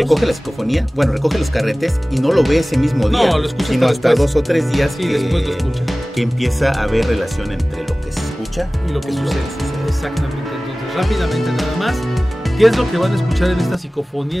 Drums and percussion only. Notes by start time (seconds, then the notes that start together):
0.02 closed hi-hat
0.17 snare, closed hi-hat
0.31 closed hi-hat
0.45 closed hi-hat
0.60 closed hi-hat
0.74 kick, closed hi-hat
0.88 closed hi-hat
1.02 kick, closed hi-hat
1.17 closed hi-hat
1.31 snare, closed hi-hat
1.45 closed hi-hat
1.60 closed hi-hat
1.74 closed hi-hat
1.88 kick, closed hi-hat
2.03 closed hi-hat
2.17 closed hi-hat
2.31 closed hi-hat
2.45 snare, closed hi-hat
2.60 closed hi-hat
2.74 kick, closed hi-hat
2.88 closed hi-hat
3.02 kick, closed hi-hat
3.17 closed hi-hat
3.31 kick, closed hi-hat
3.45 closed hi-hat
3.60 snare, closed hi-hat
3.74 closed hi-hat
3.88 closed hi-hat
4.03 closed hi-hat
4.17 kick, closed hi-hat
4.31 closed hi-hat
4.45 closed hi-hat
4.60 closed hi-hat
4.74 snare, closed hi-hat
4.88 closed hi-hat
5.02 closed hi-hat
5.17 closed hi-hat
5.31 kick, closed hi-hat
5.45 closed hi-hat
5.60 kick, closed hi-hat
5.74 closed hi-hat
5.88 snare, closed hi-hat
6.02 closed hi-hat
6.17 closed hi-hat
6.31 closed hi-hat
6.45 kick, closed hi-hat
6.60 closed hi-hat
6.74 closed hi-hat
6.88 closed hi-hat
7.02 snare, closed hi-hat
7.17 closed hi-hat
7.31 kick, closed hi-hat
7.45 closed hi-hat
7.60 kick, closed hi-hat
7.74 closed hi-hat
7.88 kick, closed hi-hat
8.03 closed hi-hat
8.17 snare, closed hi-hat
8.31 closed hi-hat
8.45 closed hi-hat
8.60 closed hi-hat
8.74 kick, closed hi-hat
8.88 closed hi-hat
9.02 closed hi-hat
9.17 closed hi-hat
9.31 snare, closed hi-hat
9.46 closed hi-hat
9.60 kick, snare, closed hi-hat
9.74 closed hi-hat
9.88 kick, closed hi-hat
10.03 closed hi-hat
10.17 kick, closed hi-hat
10.31 closed hi-hat
11.03 kick, closed hi-hat, crash
11.17 snare, closed hi-hat
11.31 open hi-hat
11.45 closed hi-hat
11.60 snare, clap, closed hi-hat
11.74 closed hi-hat
11.88 kick, open hi-hat
12.03 closed hi-hat
12.17 kick, closed hi-hat
12.31 closed hi-hat
12.45 kick, open hi-hat
12.60 closed hi-hat
12.74 snare, clap, closed hi-hat
12.88 closed hi-hat
13.03 open hi-hat
13.17 closed hi-hat
13.31 kick, closed hi-hat
13.46 closed hi-hat
13.60 open hi-hat